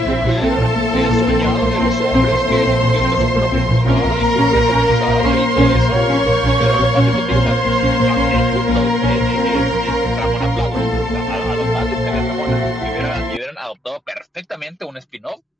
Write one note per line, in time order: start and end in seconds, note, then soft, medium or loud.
0.00 0.73 A#3 soft
0.00 0.40 E4 medium
0.00 1.74 E4 soft
0.00 0.35 C5 medium
0.00 0.40 C5 medium
0.00 0.40 E5 medium
0.00 1.74 E5 soft
0.00 0.36 C6 medium
0.00 0.40 C6 medium
0.05 0.12 A#1 medium
0.05 0.39 A#2 medium
0.05 0.22 C4 medium
0.23 0.30 A#1 medium
0.23 0.30 E3 medium
0.40 0.47 A#1 medium
0.40 1.43 A#2 medium
0.40 0.56 C4 medium
0.40 0.64 C4 medium
0.40 1.43 A4 medium
0.40 3.81 A4 medium
0.40 0.64 A4 medium
0.40 3.81 C5 medium
0.40 3.81 E5 medium
0.40 1.41 A5 medium
0.40 3.81 A5 medium
0.40 3.81 C6 medium
0.58 0.65 A#1 medium
0.58 0.65 E3 soft
0.74 0.82 A#1 medium
0.74 0.81 A3 medium
0.74 1.08 A#3 medium
0.92 0.99 A#1 medium
0.92 1.08 C4 medium
1.09 1.16 A#1 medium
1.09 1.16 E3 medium
1.09 1.78 A#3 medium
1.26 1.33 A#1 medium
1.26 1.42 C4 medium
1.44 1.51 A#1 medium
1.44 2.12 A#2 medium
1.44 1.51 E3 medium
1.44 3.85 C5 loud
1.44 3.85 C6 medium
1.61 1.68 A#1 medium
1.61 1.68 A3 medium
1.79 1.86 A#1 medium
1.79 4.18 A#3 medium
1.79 1.94 C4 medium
2.13 2.20 A#1 medium
2.13 2.46 A#2 medium
2.13 2.29 C4 medium
2.30 2.37 A#1 medium
2.30 2.37 E3 medium
2.47 2.55 A#1 medium
2.47 2.81 A#2 medium
2.47 2.54 A3 medium
2.47 2.71 C4 medium
2.47 2.71 A4 medium
2.65 2.72 A#1 medium
2.65 2.80 C4 medium
2.82 2.89 A#1 medium
2.82 3.15 A#2 medium
2.82 2.89 E3 medium
2.99 3.06 A#1 medium
2.99 3.15 C4 medium
3.17 3.24 A#1 medium
3.17 3.49 A#2 medium
3.17 3.23 E3 medium
3.34 3.40 A#1 medium
3.34 3.41 A3 medium
3.51 3.58 A#1 medium
3.51 3.84 A#2 medium
3.51 3.66 C4 medium
3.68 3.75 A#1 medium
3.68 3.75 E3 medium
3.83 3.92 A#1 medium
3.83 4.88 A#2 medium
3.83 4.09 C4 medium
3.83 4.01 C#4 medium
3.83 4.09 F4 medium
3.83 7.25 A#4 medium
3.83 5.23 A#4 loud
3.83 7.26 A#4 medium
3.83 7.28 F5 medium
3.83 7.28 A#5 medium
3.83 5.23 A#5 loud
3.83 7.26 C6 medium
3.83 10.35 F6 medium
4.03 4.10 A#1 medium
4.03 4.09 A#3 medium
4.20 4.27 A#1 medium
4.20 4.53 A#3 medium
4.20 4.27 C4 soft
4.37 4.44 A#1 medium
4.37 4.53 C#4 medium
4.54 4.61 A#1 medium
4.54 4.61 A#3 medium
4.54 5.22 A#3 medium
4.54 10.36 G6 medium
4.71 4.79 A#1 medium
4.71 4.87 C#4 medium
4.88 4.96 A#1 medium
4.88 5.56 A#2 medium
4.88 4.95 A#3 medium
5.05 5.12 A#1 medium
5.05 5.12 C4 soft
5.23 5.30 A#1 medium
5.23 7.62 A#3 medium
5.23 5.39 C#4 medium
5.23 5.92 C5 medium
5.23 5.92 C6 medium
5.23 10.36 G#6 medium
5.57 5.64 A#1 medium
5.57 5.91 A#2 medium
5.57 5.73 C#4 medium
5.74 5.81 A#1 medium
5.74 5.82 A#3 medium
5.91 5.98 A#1 medium
5.91 6.25 A#2 medium
5.91 6.16 C3 medium
5.91 5.99 C4 medium
5.91 6.16 F4 medium
5.91 7.27 C#5 loud
5.91 7.30 C#6 medium
6.09 6.16 A#1 medium
6.09 6.25 C#4 medium
6.26 6.33 A#1 medium
6.26 6.59 A#2 medium
6.26 6.33 A#3 medium
6.26 8.29 A#4 soft
6.43 6.50 A#1 medium
6.43 6.59 C#4 medium
6.60 6.67 A#1 medium
6.60 6.94 A#2 medium
6.60 6.67 A#3 medium
6.78 6.85 A#1 medium
6.78 6.85 C4 medium
6.95 7.02 A#1 medium
6.95 7.28 A#2 medium
6.95 7.11 C#4 medium
7.12 7.19 A#1 medium
7.12 7.19 A#3 medium
7.28 7.37 A#1 medium
7.28 8.31 A#2 medium
7.28 7.53 C4 medium
7.28 7.45 C#4 medium
7.28 7.53 F4 medium
7.28 10.70 A#4 medium
7.28 8.64 C5 loud
7.28 10.70 C5 medium
7.28 10.70 F5 medium
7.28 10.70 A#5 medium
7.28 8.65 C6 medium
7.28 10.70 C6 medium
7.47 7.54 A#1 medium
7.47 7.54 A#3 soft
7.64 7.71 A#1 soft
7.64 7.97 A#3 medium
7.64 7.71 C4 soft
7.81 7.88 A#1 medium
7.81 7.97 C#4 medium
7.98 8.06 A#1 soft
7.98 8.65 A#3 medium
7.98 8.06 A#3 soft
8.15 8.23 A#1 medium
8.15 8.31 C#4 medium
8.32 8.40 A#1 soft
8.32 9.00 A#2 medium
8.32 8.40 A#3 soft
8.51 8.58 A#1 medium
8.51 8.57 C4 medium
8.67 8.75 A#1 medium
8.67 10.77 A#3 medium
8.67 8.83 C#4 medium
8.67 10.74 A#4 medium
8.67 10.70 A#5 medium
9.01 9.09 A#1 medium
9.01 9.34 A#2 medium
9.01 9.18 C#4 medium
9.19 9.27 A#1 medium
9.19 9.26 A#3 soft
9.35 9.43 A#1 medium
9.35 9.69 A#2 soft
9.35 9.60 C4 medium
9.35 9.43 C4 medium
9.35 9.60 F4 medium
9.53 9.61 A#1 medium
9.53 9.69 C#4 medium
9.70 9.78 A#1 soft
9.70 10.03 A#2 medium
9.70 9.77 A#3 soft
9.87 9.95 A#1 medium
9.87 10.03 C#4 medium
10.04 10.12 A#1 soft
10.04 10.38 A#2 medium
10.04 10.11 A#3 medium
10.21 10.30 A#1 soft
10.21 10.28 C4 medium
10.39 10.47 A#1 medium
10.39 10.73 A#2 soft
10.39 10.55 C#4 medium
10.56 10.65 A#1 soft
10.56 10.63 A#3 soft
10.73 10.81 A#1 medium
10.73 11.77 A#2 medium
10.73 10.99 A3 medium
10.73 10.90 C4 medium
10.73 10.99 E4 medium
10.73 13.37 A4 medium
10.73 12.09 A4 medium
10.73 13.37 C5 medium
10.73 13.37 E5 medium
10.73 12.09 A5 medium
10.73 13.37 A5 medium
10.73 13.37 C6 medium
10.73 13.37 A6 soft
10.73 13.37 C7 soft
10.91 10.99 A#1 soft
10.91 10.98 E3 soft
11.08 11.16 A#1 soft
11.08 11.15 A3 soft
11.08 11.42 A#3 soft
11.25 11.33 A#1 medium
11.25 11.41 C4 medium
11.42 11.51 A#1 soft
11.42 11.49 E3 soft
11.42 12.11 A#3 soft
11.59 11.68 A#1 medium
11.59 11.76 C4 medium
11.76 11.86 A#1 soft
11.76 12.45 A#2 medium
11.76 11.83 E3 soft
11.94 12.02 A#1 soft
11.94 12.01 A3 soft
12.11 12.20 A#1 medium
12.11 13.37 A#3 soft
12.11 12.28 C4 soft
12.11 12.81 F#4 medium
12.11 12.81 F#5 medium
12.46 12.54 A#1 soft
12.46 12.80 A#2 soft
12.46 12.62 C4 soft
12.64 12.72 A#1 soft
12.64 12.71 E3 soft
12.81 12.89 A#1 soft
12.81 13.15 A#2 soft
12.81 12.88 A3 soft
12.81 13.37 E4 soft
12.81 13.05 E4 soft
12.81 13.05 A4 soft
12.81 13.37 E5 soft
12.81 13.37 F#5 soft
12.99 13.06 A#1 soft
12.99 13.15 C4 soft
13.16 13.23 A#1 soft
13.16 13.37 A#2 soft
13.16 13.23 E3 soft
13.33 13.37 C4 soft